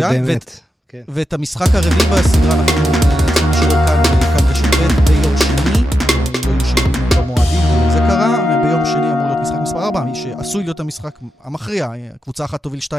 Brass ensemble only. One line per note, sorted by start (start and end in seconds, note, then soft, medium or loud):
2.08 2.14 D#4 medium
2.08 2.14 F#4 medium
2.08 2.14 F5 loud
3.45 4.37 D#4 loud
3.45 4.37 F#4 medium
3.45 4.37 F5 loud
4.81 4.87 C#4 loud
4.81 4.87 G#4 medium
4.81 4.87 F5 loud
7.11 7.21 D#4 medium
7.11 7.21 F#4 medium
7.11 7.21 F5 loud
7.37 10.60 D#4 loud
7.37 10.60 F#4 medium
7.37 10.60 F5 loud